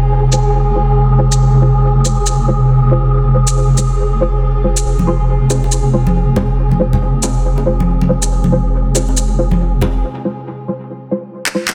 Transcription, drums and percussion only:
0.32 shaker soft
1.32 shaker medium
2.05 shaker soft
2.26 shaker soft
3.48 shaker medium
3.78 shaker soft
4.77 shaker medium
4.99 high conga medium
5.50 high bongo medium
5.50 shaker soft
5.64 high bongo soft
5.72 shaker medium
6.07 high conga medium
6.36 high bongo medium
6.36 low conga medium
6.71 high conga medium
6.93 low conga medium
7.23 high bongo medium
7.23 shaker soft
7.58 high bongo soft
7.80 high conga medium
8.01 high conga medium
8.22 high bongo soft
8.22 shaker medium
8.44 high conga medium
8.95 high bongo medium
8.95 shaker soft
9.09 high bongo soft
9.17 shaker soft
9.51 high conga medium
9.81 high bongo medium
9.81 low conga medium
11.46 clap medium
11.68 clap medium

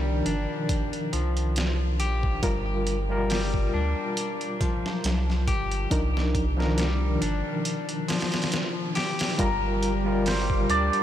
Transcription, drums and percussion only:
0.26 closed hi-hat medium
0.69 kick loud
0.69 closed hi-hat medium
0.93 closed hi-hat soft
1.13 closed hi-hat medium
1.37 closed hi-hat soft
1.56 snare loud
1.56 closed hi-hat medium
2.00 closed hi-hat medium
2.23 kick medium
2.43 kick loud
2.43 closed hi-hat medium
2.87 closed hi-hat medium
3.30 snare loud
3.30 open hi-hat medium
3.54 kick medium
4.17 closed hi-hat medium
4.41 closed hi-hat soft
4.61 kick loud
4.61 closed hi-hat medium
4.86 snare medium
5.04 snare loud
5.04 closed hi-hat medium
5.30 snare soft
5.48 kick medium
5.48 closed hi-hat medium
5.71 closed hi-hat soft
5.91 kick loud
5.91 closed hi-hat medium
6.17 snare medium
6.35 kick medium
6.35 closed hi-hat medium
6.60 snare soft
6.78 snare loud
6.78 closed hi-hat medium
7.22 closed hi-hat medium
7.65 closed hi-hat medium
7.89 closed hi-hat soft
8.08 snare medium
8.08 open hi-hat medium
8.21 snare medium
8.21 open hi-hat medium
8.32 snare medium
8.32 open hi-hat medium
8.42 snare medium
8.42 open hi-hat medium
8.52 snare loud
8.52 closed hi-hat medium
8.95 snare medium
8.95 open hi-hat medium
9.19 snare loud
9.19 open hi-hat medium
9.39 kick loud
9.39 closed hi-hat medium
9.83 closed hi-hat medium
10.26 snare loud
10.26 open hi-hat medium
10.50 kick medium
10.70 closed hi-hat medium
10.93 closed hi-hat soft

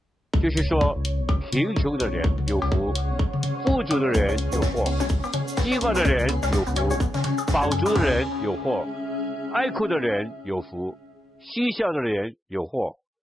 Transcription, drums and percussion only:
0.34 kick loud
0.57 closed hi-hat medium
0.81 kick loud
1.05 closed hi-hat medium
1.29 kick loud
1.29 cowbell medium
1.52 closed hi-hat medium
1.52 high tom medium
1.76 kick loud
2.00 closed hi-hat medium
2.24 kick loud
2.38 high tom medium
2.48 closed hi-hat medium
2.62 cowbell medium
2.72 kick loud
2.95 closed hi-hat medium
3.19 kick loud
3.33 high tom medium
3.43 closed hi-hat medium
3.43 high tom medium
3.67 kick loud
3.91 closed hi-hat medium
3.91 high tom medium
3.91 cowbell medium
4.14 kick loud
4.14 shaker medium
4.29 shaker soft
4.38 closed hi-hat medium
4.38 shaker medium
4.52 shaker medium
4.62 kick loud
4.62 snare loud
4.62 shaker medium
4.76 closed hi-hat soft
4.76 shaker soft
4.86 closed hi-hat medium
4.86 open hi-hat medium
5.00 snare soft
5.00 shaker medium
5.09 kick loud
5.09 shaker medium
5.24 cowbell medium
5.24 shaker soft
5.33 closed hi-hat loud
5.33 high tom medium
5.33 shaker medium
5.48 shaker medium
5.57 kick loud
5.57 snare loud
5.57 shaker medium
5.72 snare soft
5.72 shaker soft
5.81 closed hi-hat medium
5.81 shaker medium
5.95 snare medium
5.95 shaker medium
6.05 kick loud
6.05 shaker medium
6.19 high tom medium
6.19 shaker soft
6.29 closed hi-hat loud
6.29 shaker medium
6.43 snare medium
6.43 shaker medium
6.53 kick loud
6.53 snare loud
6.53 cowbell medium
6.53 shaker medium
6.66 closed hi-hat soft
6.66 shaker soft
6.76 closed hi-hat medium
6.76 shaker medium
6.91 shaker medium
7.00 kick loud
7.00 shaker medium
7.14 snare soft
7.14 closed hi-hat soft
7.14 high tom medium
7.14 shaker soft
7.24 snare soft
7.24 closed hi-hat loud
7.24 high tom medium
7.24 shaker medium
7.38 shaker medium
7.48 kick loud
7.48 snare loud
7.48 shaker medium
7.49 shaker medium
7.62 shaker soft
7.71 closed hi-hat loud
7.71 high tom medium
7.71 shaker medium
7.86 snare medium
7.86 cowbell medium
7.86 shaker medium
7.96 kick loud
7.96 floor tom loud
7.96 crash medium

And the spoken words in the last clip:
就是说贫穷的人有福，富足的人有祸；饥饿的人有福，饱足的人有祸；爱哭的人有福，嬉笑的人有祸。